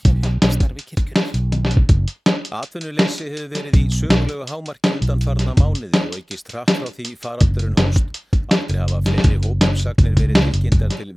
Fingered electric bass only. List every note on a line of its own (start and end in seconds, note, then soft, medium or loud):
0.05 0.37 B1 medium
0.42 0.58 B1 medium
1.34 1.82 B1 medium
1.89 2.05 F#1 medium
3.74 4.05 B1 medium
4.09 4.25 B1 medium
5.02 5.49 B1 medium
5.57 5.73 F#1 medium
7.41 7.73 F#1 medium
7.78 7.94 F#1 medium
8.69 9.17 F#1 medium
9.24 9.88 F#1 medium
9.98 10.14 F#1 medium
10.17 10.49 C#2 medium
10.53 10.70 F#1 medium
10.72 10.88 F#1 medium